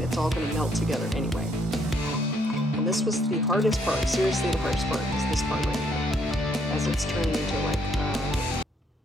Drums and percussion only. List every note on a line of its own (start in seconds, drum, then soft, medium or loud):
0.11 snare loud
0.11 open hi-hat medium
0.32 kick loud
0.52 open hi-hat medium
0.92 snare loud
0.92 open hi-hat medium
1.12 kick medium
1.32 kick loud
1.32 open hi-hat medium
1.72 snare loud
1.72 open hi-hat medium
1.92 kick loud
1.92 crash medium
3.73 kick loud
3.73 crash loud
3.73 crash medium
4.03 kick medium
4.12 snare loud
4.12 crash medium
4.53 kick loud
4.53 crash medium
4.73 kick medium
4.93 snare loud
4.93 crash medium
5.33 kick loud
5.33 crash medium
5.63 kick medium
5.73 snare loud
5.73 crash medium
6.14 kick loud
6.14 crash medium
6.34 kick medium
6.54 snare loud
6.54 crash medium
6.94 kick loud
6.94 crash medium
7.24 kick medium
7.33 snare loud
7.33 crash medium
7.74 kick loud
7.74 crash medium
7.94 kick medium
8.14 snare loud
8.14 crash medium
8.34 kick loud
8.34 crash loud
8.54 crash medium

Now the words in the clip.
It's all going to melt together anyway. And this was the hardest part. Seriously, the hardest part is this part right here. As it's turning into like uh,